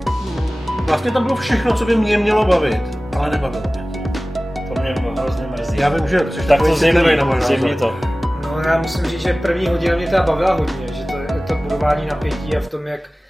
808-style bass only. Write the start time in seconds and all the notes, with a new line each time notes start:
0.07 B1
0.38 B1
0.68 C#2
0.79 F#2
1.49 B1
1.70 B1
2.42 B1
2.72 B1
3.13 B1
3.33 F#1
3.64 F#1
4.05 F#1
4.76 F#2
4.96 F#1
5.27 F#1
5.68 F#1
5.98 F#1
6.39 F#1
6.60 B1
6.91 B1
7.21 C#2
7.32 F#2
8.03 B1
8.23 B1
8.95 B1
9.25 B1
9.66 B1
9.86 F#1
10.17 F#1
10.58 F#1
11.29 F#2
11.49 F#1
11.81 F#1
12.22 F#1
12.51 F#1